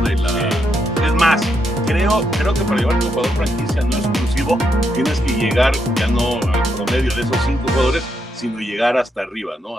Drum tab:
CC |----------------|----------------|----------------|----------------|
HH |xxoxxxoxxxoxxxox|xxoxxxoxxxoxxxox|xxoxxxoxxxoxxxox|xxoxxxoxxxoxxxox|
SD |----o-------o---|----o-------o---|----o-------o---|----o-------o---|
T2 |---o--o------o-o|---o--o------o-o|---o--o------o-o|---o--o------o-o|
BD |o---o---o---o---|o---o---o---o---|o---o---o---o---|o---o---o---o---|

CC |---x------------|
HH |----------------|
SD |o---------------|
T2 |----------------|
BD |o--o------------|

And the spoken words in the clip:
De la. Sí. Es más, creo, creo que para llevarte un jugador franquicia no exclusivo, tienes que llegar ya no al promedio de esos cinco jugadores, sino llegar hasta arriba, ¿no?